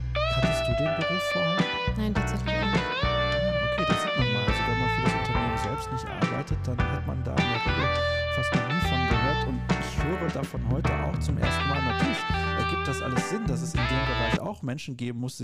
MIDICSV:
0, 0, Header, 1, 6, 480
1, 0, Start_track
1, 0, Key_signature, 1, "minor"
1, 0, Tempo, 579151
1, 1794, Time_signature, 4, 2, 24, 8
1, 11915, End_track
2, 0, Start_track
2, 0, Title_t, "Overdriven electric guitar"
2, 0, Program_c, 0, 29
2, 135, Note_on_c, 0, 76, 101
2, 823, Note_off_c, 0, 76, 0
2, 847, Note_on_c, 0, 74, 87
2, 1073, Note_off_c, 0, 74, 0
2, 1090, Note_on_c, 0, 74, 84
2, 1314, Note_off_c, 0, 74, 0
2, 1327, Note_on_c, 0, 71, 94
2, 1553, Note_off_c, 0, 71, 0
2, 2052, Note_on_c, 0, 63, 97
2, 2162, Note_off_c, 0, 63, 0
2, 2176, Note_on_c, 0, 69, 78
2, 2296, Note_off_c, 0, 69, 0
2, 2296, Note_on_c, 0, 71, 96
2, 2404, Note_off_c, 0, 71, 0
2, 2421, Note_on_c, 0, 74, 96
2, 3107, Note_off_c, 0, 74, 0
2, 3137, Note_on_c, 0, 75, 83
2, 3360, Note_off_c, 0, 75, 0
2, 3381, Note_on_c, 0, 74, 89
2, 3493, Note_off_c, 0, 74, 0
2, 3493, Note_on_c, 0, 71, 92
2, 3716, Note_off_c, 0, 71, 0
2, 3732, Note_on_c, 0, 69, 105
2, 5129, Note_off_c, 0, 69, 0
2, 6130, Note_on_c, 0, 67, 105
2, 6251, Note_off_c, 0, 67, 0
2, 6251, Note_on_c, 0, 69, 94
2, 6357, Note_off_c, 0, 69, 0
2, 6371, Note_on_c, 0, 71, 92
2, 6491, Note_off_c, 0, 71, 0
2, 6491, Note_on_c, 0, 74, 104
2, 7182, Note_off_c, 0, 74, 0
2, 7215, Note_on_c, 0, 69, 94
2, 7319, Note_off_c, 0, 69, 0
2, 7332, Note_on_c, 0, 67, 89
2, 7556, Note_off_c, 0, 67, 0
2, 7575, Note_on_c, 0, 69, 95
2, 7797, Note_off_c, 0, 69, 0
2, 9502, Note_on_c, 0, 64, 91
2, 9612, Note_off_c, 0, 64, 0
2, 9612, Note_on_c, 0, 67, 76
2, 9719, Note_off_c, 0, 67, 0
2, 9743, Note_on_c, 0, 69, 75
2, 9861, Note_off_c, 0, 69, 0
2, 9861, Note_on_c, 0, 67, 76
2, 9986, Note_off_c, 0, 67, 0
2, 9986, Note_on_c, 0, 64, 83
2, 10090, Note_off_c, 0, 64, 0
2, 10099, Note_on_c, 0, 69, 71
2, 10227, Note_off_c, 0, 69, 0
2, 10227, Note_on_c, 0, 67, 88
2, 11144, Note_off_c, 0, 67, 0
2, 11419, Note_on_c, 0, 64, 80
2, 11425, Note_on_c, 0, 69, 93
2, 11644, Note_off_c, 0, 69, 0
2, 11645, Note_off_c, 0, 64, 0
2, 11655, Note_on_c, 0, 64, 69
2, 11660, Note_on_c, 0, 69, 72
2, 11870, Note_off_c, 0, 64, 0
2, 11880, Note_off_c, 0, 69, 0
2, 11915, End_track
3, 0, Start_track
3, 0, Title_t, "Clean electric guitar"
3, 0, Program_c, 1, 27
3, 352, Note_on_c, 1, 52, 75
3, 357, Note_on_c, 1, 59, 73
3, 364, Note_on_c, 1, 62, 84
3, 368, Note_on_c, 1, 67, 81
3, 499, Note_off_c, 1, 52, 0
3, 501, Note_off_c, 1, 59, 0
3, 504, Note_off_c, 1, 62, 0
3, 507, Note_off_c, 1, 67, 0
3, 711, Note_on_c, 1, 67, 52
3, 725, Note_on_c, 1, 62, 47
3, 736, Note_on_c, 1, 59, 39
3, 855, Note_off_c, 1, 67, 0
3, 862, Note_off_c, 1, 62, 0
3, 868, Note_off_c, 1, 59, 0
3, 1306, Note_on_c, 1, 52, 67
3, 1312, Note_on_c, 1, 59, 85
3, 1315, Note_on_c, 1, 62, 76
3, 1321, Note_on_c, 1, 67, 78
3, 1456, Note_off_c, 1, 52, 0
3, 1459, Note_off_c, 1, 59, 0
3, 1460, Note_off_c, 1, 62, 0
3, 1463, Note_off_c, 1, 67, 0
3, 1785, Note_on_c, 1, 51, 71
3, 1792, Note_on_c, 1, 57, 87
3, 1798, Note_on_c, 1, 62, 85
3, 1802, Note_on_c, 1, 66, 88
3, 1935, Note_off_c, 1, 51, 0
3, 1939, Note_off_c, 1, 57, 0
3, 1942, Note_off_c, 1, 62, 0
3, 1944, Note_off_c, 1, 66, 0
3, 2264, Note_on_c, 1, 51, 85
3, 2272, Note_on_c, 1, 57, 79
3, 2277, Note_on_c, 1, 62, 90
3, 2281, Note_on_c, 1, 66, 80
3, 2415, Note_off_c, 1, 51, 0
3, 2419, Note_off_c, 1, 57, 0
3, 2421, Note_off_c, 1, 62, 0
3, 2423, Note_off_c, 1, 66, 0
3, 2503, Note_on_c, 1, 51, 52
3, 2512, Note_on_c, 1, 57, 52
3, 2521, Note_on_c, 1, 62, 55
3, 2527, Note_on_c, 1, 66, 61
3, 2621, Note_off_c, 1, 66, 0
3, 2631, Note_off_c, 1, 51, 0
3, 2631, Note_on_c, 1, 66, 47
3, 2635, Note_off_c, 1, 57, 0
3, 2635, Note_off_c, 1, 62, 0
3, 2645, Note_on_c, 1, 62, 45
3, 2655, Note_on_c, 1, 57, 45
3, 2775, Note_off_c, 1, 66, 0
3, 2782, Note_off_c, 1, 62, 0
3, 2787, Note_off_c, 1, 57, 0
3, 3228, Note_on_c, 1, 51, 82
3, 3236, Note_on_c, 1, 57, 85
3, 3241, Note_on_c, 1, 62, 79
3, 3244, Note_on_c, 1, 66, 81
3, 3377, Note_off_c, 1, 51, 0
3, 3381, Note_off_c, 1, 57, 0
3, 3383, Note_off_c, 1, 62, 0
3, 3385, Note_off_c, 1, 66, 0
3, 3708, Note_on_c, 1, 52, 66
3, 3714, Note_on_c, 1, 57, 77
3, 3722, Note_on_c, 1, 60, 82
3, 3727, Note_on_c, 1, 67, 74
3, 3857, Note_off_c, 1, 52, 0
3, 3860, Note_off_c, 1, 57, 0
3, 3864, Note_off_c, 1, 60, 0
3, 3866, Note_off_c, 1, 67, 0
3, 4186, Note_on_c, 1, 52, 74
3, 4193, Note_on_c, 1, 57, 75
3, 4198, Note_on_c, 1, 60, 83
3, 4204, Note_on_c, 1, 67, 86
3, 4336, Note_off_c, 1, 52, 0
3, 4339, Note_off_c, 1, 57, 0
3, 4342, Note_off_c, 1, 60, 0
3, 4345, Note_off_c, 1, 67, 0
3, 4425, Note_on_c, 1, 52, 54
3, 4433, Note_on_c, 1, 57, 66
3, 4440, Note_on_c, 1, 60, 64
3, 4449, Note_on_c, 1, 67, 67
3, 4538, Note_off_c, 1, 67, 0
3, 4548, Note_on_c, 1, 67, 58
3, 4552, Note_off_c, 1, 52, 0
3, 4553, Note_off_c, 1, 60, 0
3, 4556, Note_off_c, 1, 57, 0
3, 4563, Note_on_c, 1, 60, 53
3, 4572, Note_on_c, 1, 57, 44
3, 4694, Note_off_c, 1, 67, 0
3, 4701, Note_off_c, 1, 60, 0
3, 4706, Note_off_c, 1, 57, 0
3, 5152, Note_on_c, 1, 52, 93
3, 5157, Note_on_c, 1, 57, 93
3, 5163, Note_on_c, 1, 60, 89
3, 5168, Note_on_c, 1, 67, 105
3, 5299, Note_off_c, 1, 52, 0
3, 5301, Note_off_c, 1, 57, 0
3, 5304, Note_off_c, 1, 60, 0
3, 5307, Note_off_c, 1, 67, 0
3, 5625, Note_on_c, 1, 52, 72
3, 5634, Note_on_c, 1, 59, 92
3, 5638, Note_on_c, 1, 62, 81
3, 5640, Note_on_c, 1, 67, 93
3, 5775, Note_off_c, 1, 52, 0
3, 5779, Note_off_c, 1, 59, 0
3, 5781, Note_off_c, 1, 62, 0
3, 5783, Note_off_c, 1, 67, 0
3, 6106, Note_on_c, 1, 52, 75
3, 6116, Note_on_c, 1, 59, 79
3, 6119, Note_on_c, 1, 62, 81
3, 6124, Note_on_c, 1, 67, 78
3, 6256, Note_off_c, 1, 52, 0
3, 6260, Note_off_c, 1, 59, 0
3, 6262, Note_off_c, 1, 62, 0
3, 6264, Note_off_c, 1, 67, 0
3, 6343, Note_on_c, 1, 52, 55
3, 6353, Note_on_c, 1, 59, 57
3, 6359, Note_on_c, 1, 62, 52
3, 6366, Note_on_c, 1, 67, 65
3, 6457, Note_off_c, 1, 67, 0
3, 6467, Note_on_c, 1, 67, 47
3, 6471, Note_off_c, 1, 52, 0
3, 6471, Note_off_c, 1, 62, 0
3, 6476, Note_off_c, 1, 59, 0
3, 6481, Note_on_c, 1, 62, 51
3, 6491, Note_on_c, 1, 59, 40
3, 6613, Note_off_c, 1, 67, 0
3, 6620, Note_off_c, 1, 62, 0
3, 6625, Note_off_c, 1, 59, 0
3, 7063, Note_on_c, 1, 52, 75
3, 7069, Note_on_c, 1, 59, 88
3, 7072, Note_on_c, 1, 62, 80
3, 7076, Note_on_c, 1, 67, 86
3, 7214, Note_off_c, 1, 52, 0
3, 7217, Note_off_c, 1, 59, 0
3, 7219, Note_off_c, 1, 62, 0
3, 7221, Note_off_c, 1, 67, 0
3, 7543, Note_on_c, 1, 51, 80
3, 7551, Note_on_c, 1, 57, 74
3, 7555, Note_on_c, 1, 62, 82
3, 7561, Note_on_c, 1, 66, 82
3, 7694, Note_off_c, 1, 51, 0
3, 7698, Note_off_c, 1, 57, 0
3, 7700, Note_off_c, 1, 62, 0
3, 7703, Note_off_c, 1, 66, 0
3, 8033, Note_on_c, 1, 51, 86
3, 8040, Note_on_c, 1, 57, 85
3, 8045, Note_on_c, 1, 62, 102
3, 8047, Note_on_c, 1, 66, 102
3, 8179, Note_off_c, 1, 51, 0
3, 8183, Note_off_c, 1, 57, 0
3, 8185, Note_off_c, 1, 62, 0
3, 8186, Note_off_c, 1, 66, 0
3, 8271, Note_on_c, 1, 51, 66
3, 8280, Note_on_c, 1, 57, 56
3, 8288, Note_on_c, 1, 62, 70
3, 8294, Note_on_c, 1, 66, 73
3, 8382, Note_off_c, 1, 66, 0
3, 8392, Note_on_c, 1, 66, 55
3, 8393, Note_off_c, 1, 62, 0
3, 8395, Note_off_c, 1, 51, 0
3, 8399, Note_off_c, 1, 57, 0
3, 8403, Note_on_c, 1, 62, 55
3, 8413, Note_on_c, 1, 57, 51
3, 8536, Note_off_c, 1, 66, 0
3, 8541, Note_off_c, 1, 62, 0
3, 8546, Note_off_c, 1, 57, 0
3, 8990, Note_on_c, 1, 51, 88
3, 8995, Note_on_c, 1, 57, 103
3, 9001, Note_on_c, 1, 62, 100
3, 9006, Note_on_c, 1, 66, 106
3, 9138, Note_off_c, 1, 51, 0
3, 9141, Note_off_c, 1, 57, 0
3, 9143, Note_off_c, 1, 62, 0
3, 9146, Note_off_c, 1, 66, 0
3, 9470, Note_on_c, 1, 59, 67
3, 9479, Note_on_c, 1, 62, 74
3, 9486, Note_on_c, 1, 67, 62
3, 9618, Note_off_c, 1, 59, 0
3, 9623, Note_off_c, 1, 62, 0
3, 9626, Note_off_c, 1, 67, 0
3, 9946, Note_on_c, 1, 59, 70
3, 9953, Note_on_c, 1, 62, 84
3, 9960, Note_on_c, 1, 67, 79
3, 10096, Note_off_c, 1, 59, 0
3, 10100, Note_off_c, 1, 62, 0
3, 10104, Note_off_c, 1, 67, 0
3, 10310, Note_on_c, 1, 67, 45
3, 10334, Note_on_c, 1, 62, 40
3, 10456, Note_off_c, 1, 67, 0
3, 10468, Note_off_c, 1, 62, 0
3, 10908, Note_on_c, 1, 59, 83
3, 10917, Note_on_c, 1, 62, 88
3, 10925, Note_on_c, 1, 67, 98
3, 11058, Note_off_c, 1, 59, 0
3, 11062, Note_off_c, 1, 62, 0
3, 11067, Note_off_c, 1, 67, 0
3, 11870, Note_on_c, 1, 59, 72
3, 11879, Note_on_c, 1, 62, 73
3, 11886, Note_on_c, 1, 67, 73
3, 11915, Note_off_c, 1, 59, 0
3, 11915, Note_off_c, 1, 62, 0
3, 11915, Note_off_c, 1, 67, 0
3, 11915, End_track
4, 0, Start_track
4, 0, Title_t, "Fingered electric bass"
4, 0, Program_c, 2, 33
4, 0, Note_on_c, 2, 35, 104
4, 589, Note_off_c, 2, 35, 0
4, 589, Note_on_c, 2, 31, 74
4, 1239, Note_off_c, 2, 31, 0
4, 1554, Note_on_c, 2, 35, 83
4, 1738, Note_off_c, 2, 35, 0
4, 1790, Note_on_c, 2, 35, 98
4, 2345, Note_off_c, 2, 35, 0
4, 2513, Note_on_c, 2, 35, 84
4, 3251, Note_off_c, 2, 35, 0
4, 3473, Note_on_c, 2, 47, 82
4, 3658, Note_off_c, 2, 47, 0
4, 3713, Note_on_c, 2, 33, 99
4, 4429, Note_off_c, 2, 33, 0
4, 4429, Note_on_c, 2, 36, 83
4, 5078, Note_off_c, 2, 36, 0
4, 5391, Note_on_c, 2, 30, 84
4, 5576, Note_off_c, 2, 30, 0
4, 5632, Note_on_c, 2, 28, 99
4, 6186, Note_off_c, 2, 28, 0
4, 6349, Note_on_c, 2, 28, 90
4, 7088, Note_off_c, 2, 28, 0
4, 7311, Note_on_c, 2, 40, 81
4, 7496, Note_off_c, 2, 40, 0
4, 7553, Note_on_c, 2, 35, 106
4, 8270, Note_off_c, 2, 35, 0
4, 8270, Note_on_c, 2, 39, 83
4, 8640, Note_off_c, 2, 39, 0
4, 8750, Note_on_c, 2, 35, 75
4, 8968, Note_off_c, 2, 35, 0
4, 8989, Note_on_c, 2, 38, 89
4, 9207, Note_off_c, 2, 38, 0
4, 9229, Note_on_c, 2, 39, 80
4, 9447, Note_off_c, 2, 39, 0
4, 9474, Note_on_c, 2, 40, 97
4, 10028, Note_off_c, 2, 40, 0
4, 10194, Note_on_c, 2, 40, 74
4, 10933, Note_off_c, 2, 40, 0
4, 11151, Note_on_c, 2, 52, 79
4, 11338, Note_off_c, 2, 52, 0
4, 11393, Note_on_c, 2, 35, 97
4, 11915, Note_off_c, 2, 35, 0
4, 11915, End_track
5, 0, Start_track
5, 0, Title_t, "Muted fingered electric bass strokes"
5, 1434, Note_on_c, 9, 29, 33
5, 1517, Note_off_c, 9, 29, 0
5, 5272, Note_on_c, 9, 29, 34
5, 5355, Note_off_c, 9, 29, 0
5, 11915, End_track
6, 0, Start_track
6, 0, Title_t, "Drums"
6, 353, Note_on_c, 9, 53, 55
6, 361, Note_on_c, 9, 38, 104
6, 436, Note_off_c, 9, 53, 0
6, 444, Note_off_c, 9, 38, 0
6, 591, Note_on_c, 9, 36, 87
6, 674, Note_off_c, 9, 36, 0
6, 836, Note_on_c, 9, 53, 57
6, 919, Note_off_c, 9, 53, 0
6, 1315, Note_on_c, 9, 53, 59
6, 1324, Note_on_c, 9, 38, 112
6, 1398, Note_off_c, 9, 53, 0
6, 1406, Note_off_c, 9, 38, 0
6, 1553, Note_on_c, 9, 36, 89
6, 1636, Note_off_c, 9, 36, 0
6, 1793, Note_on_c, 9, 36, 106
6, 1793, Note_on_c, 9, 53, 57
6, 1876, Note_off_c, 9, 36, 0
6, 1876, Note_off_c, 9, 53, 0
6, 2275, Note_on_c, 9, 53, 66
6, 2283, Note_on_c, 9, 38, 111
6, 2358, Note_off_c, 9, 53, 0
6, 2366, Note_off_c, 9, 38, 0
6, 2513, Note_on_c, 9, 36, 88
6, 2595, Note_off_c, 9, 36, 0
6, 2752, Note_on_c, 9, 53, 59
6, 2834, Note_off_c, 9, 53, 0
6, 3231, Note_on_c, 9, 53, 66
6, 3240, Note_on_c, 9, 38, 103
6, 3314, Note_off_c, 9, 53, 0
6, 3322, Note_off_c, 9, 38, 0
6, 3474, Note_on_c, 9, 36, 81
6, 3557, Note_off_c, 9, 36, 0
6, 3714, Note_on_c, 9, 36, 111
6, 3715, Note_on_c, 9, 53, 61
6, 3797, Note_off_c, 9, 36, 0
6, 3798, Note_off_c, 9, 53, 0
6, 4193, Note_on_c, 9, 53, 57
6, 4202, Note_on_c, 9, 38, 109
6, 4276, Note_off_c, 9, 53, 0
6, 4284, Note_off_c, 9, 38, 0
6, 4432, Note_on_c, 9, 36, 86
6, 4515, Note_off_c, 9, 36, 0
6, 4670, Note_on_c, 9, 53, 58
6, 4753, Note_off_c, 9, 53, 0
6, 5153, Note_on_c, 9, 53, 58
6, 5161, Note_on_c, 9, 38, 113
6, 5235, Note_off_c, 9, 53, 0
6, 5244, Note_off_c, 9, 38, 0
6, 5393, Note_on_c, 9, 36, 77
6, 5475, Note_off_c, 9, 36, 0
6, 5633, Note_on_c, 9, 36, 110
6, 5633, Note_on_c, 9, 53, 53
6, 5716, Note_off_c, 9, 36, 0
6, 5716, Note_off_c, 9, 53, 0
6, 6112, Note_on_c, 9, 53, 66
6, 6120, Note_on_c, 9, 38, 115
6, 6195, Note_off_c, 9, 53, 0
6, 6203, Note_off_c, 9, 38, 0
6, 6352, Note_on_c, 9, 36, 94
6, 6435, Note_off_c, 9, 36, 0
6, 6592, Note_on_c, 9, 53, 60
6, 6674, Note_off_c, 9, 53, 0
6, 7074, Note_on_c, 9, 53, 66
6, 7082, Note_on_c, 9, 38, 113
6, 7156, Note_off_c, 9, 53, 0
6, 7165, Note_off_c, 9, 38, 0
6, 7311, Note_on_c, 9, 36, 84
6, 7394, Note_off_c, 9, 36, 0
6, 7550, Note_on_c, 9, 53, 64
6, 7552, Note_on_c, 9, 36, 102
6, 7633, Note_off_c, 9, 53, 0
6, 7634, Note_off_c, 9, 36, 0
6, 8035, Note_on_c, 9, 53, 68
6, 8043, Note_on_c, 9, 38, 115
6, 8118, Note_off_c, 9, 53, 0
6, 8126, Note_off_c, 9, 38, 0
6, 8272, Note_on_c, 9, 36, 91
6, 8355, Note_off_c, 9, 36, 0
6, 8520, Note_on_c, 9, 38, 64
6, 8602, Note_off_c, 9, 38, 0
6, 8641, Note_on_c, 9, 38, 60
6, 8724, Note_off_c, 9, 38, 0
6, 8873, Note_on_c, 9, 48, 66
6, 8956, Note_off_c, 9, 48, 0
6, 8991, Note_on_c, 9, 47, 87
6, 9074, Note_off_c, 9, 47, 0
6, 9233, Note_on_c, 9, 43, 97
6, 9316, Note_off_c, 9, 43, 0
6, 9358, Note_on_c, 9, 43, 99
6, 9441, Note_off_c, 9, 43, 0
6, 9474, Note_on_c, 9, 36, 97
6, 9474, Note_on_c, 9, 42, 59
6, 9557, Note_off_c, 9, 36, 0
6, 9557, Note_off_c, 9, 42, 0
6, 9955, Note_on_c, 9, 42, 66
6, 9963, Note_on_c, 9, 38, 97
6, 10038, Note_off_c, 9, 42, 0
6, 10046, Note_off_c, 9, 38, 0
6, 10194, Note_on_c, 9, 36, 88
6, 10277, Note_off_c, 9, 36, 0
6, 10326, Note_on_c, 9, 38, 31
6, 10409, Note_off_c, 9, 38, 0
6, 10438, Note_on_c, 9, 42, 65
6, 10521, Note_off_c, 9, 42, 0
6, 10912, Note_on_c, 9, 42, 58
6, 10920, Note_on_c, 9, 38, 103
6, 10995, Note_off_c, 9, 42, 0
6, 11003, Note_off_c, 9, 38, 0
6, 11154, Note_on_c, 9, 36, 80
6, 11237, Note_off_c, 9, 36, 0
6, 11393, Note_on_c, 9, 42, 57
6, 11394, Note_on_c, 9, 36, 92
6, 11476, Note_off_c, 9, 42, 0
6, 11477, Note_off_c, 9, 36, 0
6, 11873, Note_on_c, 9, 42, 55
6, 11882, Note_on_c, 9, 38, 112
6, 11915, Note_off_c, 9, 38, 0
6, 11915, Note_off_c, 9, 42, 0
6, 11915, End_track
0, 0, End_of_file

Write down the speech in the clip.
Kanntest du den Beruf vorher? Nein, tatsächlich auch nicht. Ah, okay, da sieht man mal. Also wenn man für das Unternehmen selbst nicht arbeitet, dann hat man da in der Regel fast noch nie von gehört. Und ich höre davon heute auch zum ersten Mal. Natürlich ergibt das alles Sinn, dass es in dem Bereich auch Menschen geben muss, die